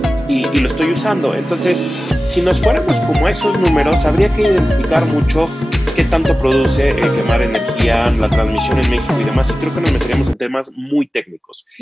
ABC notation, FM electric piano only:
X:1
M:4/4
L:1/8
Q:"Swing 16ths" 1/4=116
K:Bbdor
V:1 name="FM electric piano"
[_CD_FAd]6 [CEFAd]2 | z8 | z8 | z8 |
z8 |]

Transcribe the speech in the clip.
y, y lo estoy usando. Entonces, si nos fuéramos como esos números, habría que identificar mucho qué tanto produce el quemar energía, la transmisión en México y demás. Y creo que nos meteríamos en temas muy técnicos.